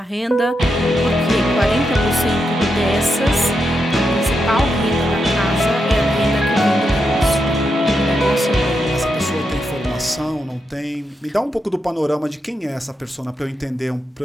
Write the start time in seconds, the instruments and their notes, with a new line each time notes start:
0.31 soft synth lead B4
0.60 fingered electric bass E1, overdriven electric guitar E2 B2 E3 G#3 B3 G#4, clean electric guitar B4, kick, open hi-hat
0.65 overdriven electric guitar E4
0.95 fingered electric bass E1, overdriven electric guitar G#3 B3 E4, open hi-hat
1.12 soft synth lead D#5
1.27 fingered electric bass B1, overdriven electric guitar E3 G#3 B3 E4 G#4, clean electric guitar C#5, snare, open hi-hat
1.60 fingered electric bass E1, overdriven electric guitar E3 G#3 B3 E4 G#4, soft synth lead E5, kick, open hi-hat
1.92 fingered electric bass E1, overdriven electric guitar E3 G#3 B3 G#4, clean electric guitar B4, soft synth lead F#5, kick, open hi-hat
2.27 overdriven electric guitar E3 G#3 B3 G#4, open hi-hat
2.59 fingered electric bass E1, overdriven electric guitar E3 G#3 B3 E4 G#4, clean electric guitar B4, snare, open hi-hat
2.93 overdriven electric guitar G#3 B3 E4, open hi-hat
3.26 fingered electric bass E1, overdriven electric guitar E2 B2 E3 G#3 B3 E4 G#4, clean electric guitar B4, kick, open hi-hat
3.58 fingered electric bass E1, overdriven electric guitar B3 E4, open hi-hat
3.63 overdriven electric guitar G#3
3.92 fingered electric bass B1, overdriven electric guitar E3 G#3 B3 G#4, clean electric guitar C#5, snare, open hi-hat
3.96 overdriven electric guitar E4
4.25 fingered electric bass E1, overdriven electric guitar E3 G#3 B3 E4 G#4, kick, open hi-hat
4.57 fingered electric bass E1, overdriven electric guitar E3 G#3 B3 G#4, clean electric guitar B4, kick, open hi-hat
4.90 fingered electric bass E1, overdriven electric guitar E3 G#3 B3 G#4, open hi-hat
5.22 fingered electric bass B1, overdriven electric guitar E3 G#3 B3 G#4, clean electric guitar B4, snare, open hi-hat
5.27 overdriven electric guitar E4
5.57 overdriven electric guitar G#3 B3 E4, soft synth lead E5, open hi-hat
5.88 fingered electric bass C#2, overdriven electric guitar C#3 E3 G#3 C#4 E4, clean electric guitar B4, kick, open hi-hat
6.21 fingered electric bass C#2, overdriven electric guitar G#3 C#4 E4, open hi-hat
6.42 soft synth lead G#5
6.54 fingered electric bass G#2, overdriven electric guitar C#3 E3 G#3 C#4 E4, clean electric guitar C#5, soft synth lead F#5, snare, open hi-hat
6.87 fingered electric bass C#2, overdriven electric guitar G#3 C#4 E4, kick, open hi-hat
7.20 fingered electric bass C#2, overdriven electric guitar E3 G#3 C#4 E4, clean electric guitar B4, soft synth lead E5, kick, open hi-hat
7.53 overdriven electric guitar G#3 C#4 E4, open hi-hat
7.86 fingered electric bass C#2, overdriven electric guitar C#3 E3 G#3 C#4 E4, clean electric guitar B4, snare, open hi-hat
8.20 overdriven electric guitar G#3 C#4 E4, soft synth lead B4, open hi-hat
8.52 fingered electric bass B1, overdriven electric guitar B2 D#3 F#3 B3 D#4 F#4, clean electric guitar B4, kick, open hi-hat
8.85 fingered electric bass B1, overdriven electric guitar F#3 B3 D#4, open hi-hat
9.03 soft synth lead D#5
9.18 fingered electric bass F#2, overdriven electric guitar D#3 F#3 B3 D#4 F#4, clean electric guitar C#5, soft synth lead C#5, snare, open hi-hat
9.51 fingered electric bass B1, overdriven electric guitar F#3 B3 D#4 F#4, kick, open hi-hat
9.83 fingered electric bass B1, overdriven electric guitar F#3 B3 D#4 F#4, clean electric guitar B4, soft synth lead D#5, kick, open hi-hat
10.16 fingered electric bass B1, overdriven electric guitar B3 D#4 F#4, open hi-hat
10.49 fingered electric bass F#2, overdriven electric guitar D#3 F#3 B3 D#4 F#4, clean electric guitar B4, snare, open hi-hat
10.82 overdriven electric guitar F#3 B3 D#4, open hi-hat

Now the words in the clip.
renda, porque 40% dessas, a principal renda da casa é, a dela. renda que vem do negócio, Tá. Do negócio dela. Essa pessoa tem formação, não tem? Me dá um pouco do panorama de quem é essa persona para eu entender, para